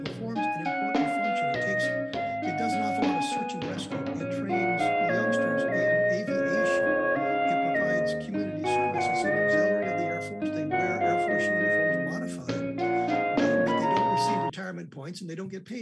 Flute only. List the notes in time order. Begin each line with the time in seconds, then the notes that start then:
0.36 G#5
0.66 F#5
0.95 F5
1.55 D#5
2.14 F5
2.44 F#5
3.03 G#5
4.51 F#5
4.80 F5
5.09 C#5
5.68 D#5 F5
6.27 C#5 D#5
7.16 F5
7.75 D#5
8.65 G#5
8.94 G#5
8.98 F#5
9.24 D#5
9.82 F5
10.71 F#5
11.00 F5
11.28 D#5
12.80 F#5
13.09 F5
13.38 C#5
13.67 B5
13.82 A#5